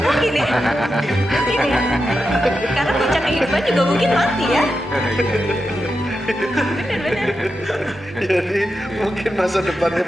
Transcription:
0.07 0.37 D2 medium
0.07 0.38 D3 medium
0.07 0.15 D4 medium
0.07 0.48 B4 medium
0.07 0.38 D5 medium
0.38 0.42 C2 medium
0.38 0.48 C3 medium
0.38 0.48 C4 medium
0.38 0.43 C5 medium
0.48 0.68 B1 medium
0.48 0.68 B2 medium
0.48 0.68 B3 medium
0.48 0.68 B4 medium
0.48 0.89 D5 medium
0.69 0.88 D2 medium
0.69 0.88 D3 medium
0.69 0.88 D4 medium
0.69 0.77 D5 medium
0.89 0.97 D2 medium
0.89 1.09 D3 medium
0.89 0.97 D4 medium
0.89 1.28 B4 medium
0.89 1.09 D5 medium
1.09 1.17 G2 medium
1.09 1.17 G3 medium
1.09 1.28 G4 medium
1.09 1.29 G5 medium
1.29 1.37 B1 medium
1.29 1.58 B3 medium
1.29 1.37 D4 medium
1.29 1.67 G4 medium
1.29 1.37 G4 medium
1.29 1.58 B5 loud
1.49 1.56 B1 medium
1.49 1.57 D4 medium
1.49 1.57 G4 medium
1.58 1.68 D4 medium
1.58 1.64 D6 medium
1.68 1.77 B1 medium
1.68 1.99 B3 medium
1.68 1.76 D4 medium
1.68 1.76 G4 medium
1.68 3.64 G4 medium
1.68 1.98 B5 loud
1.88 1.97 B1 medium
1.88 1.96 D4 medium
1.88 1.96 G4 medium
1.98 2.08 A3 medium
1.98 2.08 A5 medium
2.08 2.16 B1 medium
2.08 2.28 G3 medium
2.08 2.16 D4 medium
2.08 2.16 G4 medium
2.08 2.29 G5 medium
2.28 2.37 B1 medium
2.28 2.48 F3 medium
2.28 2.36 D4 medium
2.28 2.36 G4 medium
2.28 2.48 F5 medium
2.48 2.57 C2 medium
2.48 2.56 E3 medium
2.48 2.56 C4 medium
2.48 2.56 G4 medium
2.48 2.78 E5 loud
2.68 2.77 C2 medium
2.68 2.76 C4 medium
2.68 2.76 G4 medium
2.78 2.88 D3 medium
2.78 2.88 D5 medium
2.88 2.97 C2 medium
2.88 2.96 C3 medium
2.88 2.96 C4 medium
2.88 2.96 G4 medium
2.88 3.08 C5 loud
3.08 3.16 C2 medium
3.08 3.27 E3 medium
3.08 3.16 C4 medium
3.08 3.16 G4 medium
3.08 3.28 E5 medium
3.28 3.36 C2 medium
3.28 3.47 E3 medium
3.28 3.36 C4 medium
3.28 3.36 G4 medium
3.28 3.37 E5 loud
3.47 3.56 C2 medium
3.47 3.55 G3 medium
3.47 3.56 C4 medium
3.47 3.56 G4 medium
3.47 3.55 G5 medium
3.67 4.83 A1 medium
3.67 4.25 F3 medium
3.67 4.04 D4 medium
3.67 3.76 F4 medium
3.67 4.07 C5 medium
3.67 4.26 F5 loud
3.87 3.95 G4 medium
4.06 4.25 C4 medium
4.06 4.45 A4 medium
4.06 5.25 A4 medium
4.26 4.46 A3 medium
4.26 4.85 C4 medium
4.26 4.47 A5 medium
4.46 4.67 D4 loud
4.46 4.87 F4 medium
4.46 4.67 D6 loud
4.67 4.87 C4 medium
4.67 4.87 C6 medium
4.86 6.06 G1 medium
4.86 5.27 B3 medium
4.86 5.07 D4 medium
4.86 5.28 G4 medium
4.86 5.27 B5 loud
5.07 5.26 E4 medium
5.27 5.36 G3 medium
5.27 5.67 E4 medium
5.27 5.68 A4 medium
5.27 5.67 B4 medium
5.27 5.48 G5 medium
5.48 5.56 A3 medium
5.48 5.68 A5 medium
5.68 5.76 G3 medium
5.68 6.08 D4 medium
5.68 6.07 G4 medium
5.68 6.08 D5 medium
5.68 5.88 G5 medium
5.88 6.08 B3 medium
5.88 6.09 B5 medium
6.08 6.46 A1 soft
6.08 6.39 A3 medium
6.08 6.86 C4 medium
6.08 6.86 G4 medium
6.08 6.50 C5 medium
6.08 6.39 A5 medium
6.39 6.49 C4 medium
6.39 6.50 C6 medium
6.49 6.90 G1 soft
6.49 6.80 B3 medium
6.49 6.89 D5 medium
6.49 6.81 B5 medium
6.80 6.90 A3 soft
6.80 6.91 A5 medium
6.90 7.32 F1 soft
6.90 7.21 G3 medium
6.90 7.31 C4 soft
6.90 7.32 A4 soft
6.90 7.31 C5 soft
6.90 7.22 G5 medium
7.22 7.26 F3 soft
7.22 7.33 F5 soft
7.31 8.37 G1 soft
7.31 7.74 E3 soft
7.31 7.74 B3 soft
7.31 7.74 G4 soft
7.31 8.38 B4 soft
7.31 7.75 E5 medium
7.75 8.16 D3 soft
7.75 8.05 D4 soft
7.75 8.17 D5 soft
8.07 8.17 F4 soft
8.17 8.49 E4 soft
8.49 8.59 D4 soft
8.58 9.37 C2 soft
8.58 9.77 A3 soft
8.58 9.37 E4 soft
8.58 8.98 C5 soft
8.58 8.78 A5 medium
8.80 9.41 G5 medium
9.01 9.41 E5 soft
9.41 9.81 D2 soft
9.41 9.80 G4 soft
9.41 9.82 A5 medium
9.41 9.61 C6 medium
9.62 9.70 E6 medium
9.81 9.99 E1 soft
9.81 9.99 E2 soft
9.81 9.99 G3 soft
9.81 9.99 G4 soft
9.81 9.99 G5 soft
9.81 9.90 D6 medium

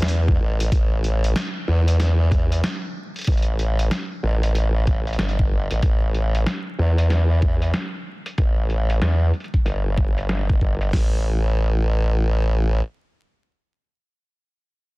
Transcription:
0.00 0.38 E2 medium
0.00 snare loud
0.08 closed hi-hat medium
0.28 kick loud
0.40 0.70 A1 medium
0.60 closed hi-hat medium
0.72 1.34 A1 medium
0.72 kick loud
0.72 closed hi-hat medium
1.04 closed hi-hat soft
1.24 closed hi-hat soft
1.36 snare loud
1.36 closed hi-hat medium
1.68 2.62 E2 medium
1.88 closed hi-hat soft
2.00 snare medium
2.00 closed hi-hat medium
2.32 kick loud
2.32 closed hi-hat soft
2.52 closed hi-hat soft
2.64 snare loud
2.64 closed hi-hat medium
3.16 closed hi-hat soft
3.19 closed hi-hat soft
3.21 closed hi-hat soft
3.24 closed hi-hat soft
3.27 3.89 A1 loud
3.27 kick loud
3.27 closed hi-hat medium
3.32 closed hi-hat soft
3.37 closed hi-hat soft
3.42 closed hi-hat soft
3.59 closed hi-hat soft
3.79 closed hi-hat soft
3.91 snare loud
3.91 closed hi-hat medium
4.23 5.17 A1 medium
4.43 closed hi-hat soft
4.55 closed hi-hat medium
4.87 kick loud
4.87 closed hi-hat soft
5.07 closed hi-hat soft
5.13 closed hi-hat soft
5.19 5.68 G1 medium
5.19 snare loud
5.19 closed hi-hat medium
5.29 closed hi-hat soft
5.39 kick loud
5.71 5.81 A1 medium
5.71 closed hi-hat soft
5.83 6.45 A1 medium
5.83 kick loud
5.83 closed hi-hat medium
6.14 closed hi-hat soft
6.35 closed hi-hat soft
6.46 snare loud
6.46 closed hi-hat medium
6.79 7.72 E2 medium
6.98 closed hi-hat soft
7.10 snare medium
7.10 closed hi-hat medium
7.42 kick medium
7.42 closed hi-hat soft
7.62 closed hi-hat soft
7.74 snare loud
7.74 closed hi-hat medium
8.26 closed hi-hat soft
8.38 9.00 A1 medium
8.38 kick loud
8.38 closed hi-hat medium
8.70 closed hi-hat soft
8.90 closed hi-hat medium
9.02 9.32 E2 medium
9.02 snare loud
9.02 closed hi-hat medium
9.34 closed hi-hat soft
9.40 closed hi-hat soft
9.44 closed hi-hat soft
9.54 kick medium
9.54 closed hi-hat soft
9.65 10.59 G1 medium
9.65 closed hi-hat medium
9.97 kick medium
9.97 closed hi-hat soft
10.18 closed hi-hat soft
10.29 snare loud
10.29 closed hi-hat medium
10.49 kick medium
10.61 10.91 G1 medium
10.61 kick medium
10.81 closed hi-hat soft
10.93 12.81 A1 loud
10.93 kick medium
10.93 snare loud
10.93 open hi-hat medium

